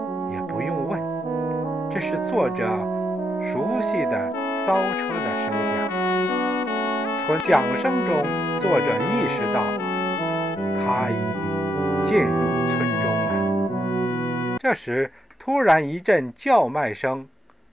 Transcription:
Already playing: C#4
0.07 F#3
0.46 E3 C#4
0.85 E4
1.22 D#3 B3
1.64 C#4
2.00 F#3 D#4
2.40 F#4
2.79 E4
3.17 D#4
3.56 G#3 E4
3.95 B3
4.34 C#4 E4 A4
4.72 B3 G#4
5.11 A3 C#4 F#4
5.50 G#3 E4
5.89 F#3 F#4
6.27 B3 D4
6.65 A3 C#4 F#4
7.05 A4
7.44 G#3 B3 E4
7.83 F#3 F#4
8.21 E3 B3 G#4
8.60 D3 B4
8.98 C#3 A4
9.38 G#3 G#4
9.77 F#3 C#4 A4
10.17 E3 E4
10.56 G2 G3 E4 B4
10.95 A2 F#3
11.34 G2 E3 G4
11.73 F#2 D3
12.12 E2 E3 C#5
12.51 B2
12.90 A2 E3 E4
13.29 G2 G3
13.68 B2 F#3 F#4 B4
14.08 E3
14.46 F#3

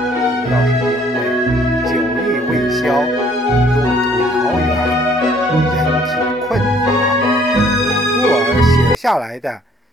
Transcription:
Already playing: B3 B4 G#5 F#6
0.13 D#4 F#4 A#4 F#5
0.47 B1 B2 B3 G#4 E5 G#6
0.80 B3 G#4
1.15 B3 F#4 G#4 D#5
1.32 E5
1.48 B1 B2 E4
1.83 B3 G#4
2.17 B3 G#4
2.33 C#5
2.49 B1 B2 B3 F#4 D#5
2.83 B3 F#4 B4
3.18 B3 F#4 G#4 G#5 F#6
3.51 B1 B2 F#5
3.67 G#5
3.84 B3 F#4 A#5
4.18 B3 F#4 G#5
4.52 D#2 D#3 B3 D#5 F#5 F#6
4.85 B3 F#4
5.21 B3 F#4 C#5 E5
5.37 F#5
5.53 D#2 D#3 B4
5.86 B3 F#4 D#5
6.21 B3 F#4 B4
6.54 G#1 G#2 B3 G#5 G#6
6.86 B3 G#4 C#5 A#5
7.21 B3 G#4 D#5 B5
7.54 G#1 G#2 B4 D#6
7.88 B3 G#4
8.23 B3 G#4 C#6
8.55 E1 E2 B3 B5 G#6
8.89 B3 G#4 B4

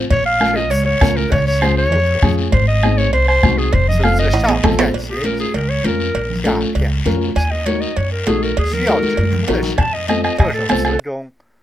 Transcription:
0.10 A#1 C#5, bombo low, cowbell, long guiro
0.26 F5
0.40 C#4 F4 A#4, bombo rim, high conga, short guiro
0.56 D#5, short guiro
0.71 C#2 C#5, cowbell, long guiro
0.85 C#5
1.01 C#2 C#4 F4 A#4, bombo low, bombo rim, high conga, low timbale, short guiro
1.16 A#4, short guiro
1.32 C#2 C#5, bombo low, cowbell, long guiro
1.47 C#5
1.62 C#4 F4 G#4 C5, bombo rim, high conga, short guiro
1.77 C#5, short guiro
1.92 F2, cowbell, long guiro
2.22 F2 C#4 F4 G#4, bombo low, bombo rim, high conga, low conga, short guiro
2.38 short guiro
2.52 G#1 C5, bombo low, cowbell, long guiro
2.68 D#5
2.83 C4 D#4 G#4, bombo rim, high conga, short guiro
2.98 C#5, short guiro
3.13 C2 C5, cowbell, long guiro
3.28 C5, bombo rim
3.43 C2 C4 D#4 F#4, bombo low, bombo rim, high conga, short guiro
3.58 G#4, short guiro
3.73 F1 C5, bombo low, cowbell, long guiro
3.88 D#5, low conga
4.03 C4 F4 A4 F5, bombo rim, high conga, short guiro
4.19 D#5, short guiro
4.33 A1, cowbell, high timbale, long guiro
4.49 bombo rim, low timbale
4.64 A1 C4 F4 A4 A5, bombo low, bombo rim, high conga, low conga, low timbale, short guiro
4.79 C5, low timbale, short guiro
4.93 A#1, cowbell, high conga, long guiro
5.10 G#4
5.24 C#4 F4 A#4, cowbell, high conga, short guiro
5.40 G#4, short guiro
5.54 C#2 A#4, cowbell, high conga, long guiro
5.69 C#5
5.84 F2 C#4 F4 A#4, cowbell, high conga, short guiro
6.00 short guiro
6.15 A#1, cowbell, high conga, long guiro
6.30 low conga
6.45 C#4 F4 A4, cowbell, high conga, short guiro
6.61 short guiro
6.75 C#2, cowbell, high conga, long guiro
7.06 F2 C#4 F4 A#4, cowbell, high conga, low conga, short guiro
7.21 short guiro
7.36 D#2 G#5, cowbell, high conga, long guiro
7.51 D#5
7.66 D#4 F#4 A#4 C#5, cowbell, high conga, short guiro
7.81 D#5, short guiro
7.97 F#2 C#5, cowbell, high conga, long guiro
8.12 A#4
8.27 A#1 D#4 F#4 G#4 A4, cowbell, high conga, low timbale, short guiro
8.43 A#4, short guiro
8.57 D#2 G#4, cowbell, high conga, long guiro
8.73 A#4, low conga
8.87 D#4 F#4 A4, cowbell, high conga, short guiro
9.03 high conga, short guiro
9.17 F#2, cowbell, high conga, long guiro
9.33 low conga
9.48 A#1 D#4 F#4 A#4, cowbell, low conga, low timbale, short guiro
9.63 low conga, short guiro
9.78 F2 A5, bombo low, bombo rim, cowbell, high conga, long guiro
9.94 D#5
10.08 C4 F4 A4 D#5, bombo rim, cowbell, high conga, short guiro
10.23 D#5, bombo rim, short guiro
10.38 A2 D#5, bombo low, bombo rim, cowbell, high conga, long guiro
10.54 A4
10.69 C2 C4 F4 A4 C5, bombo rim, cowbell, high conga, low timbale, short guiro
10.85 A4, bombo rim, short guiro

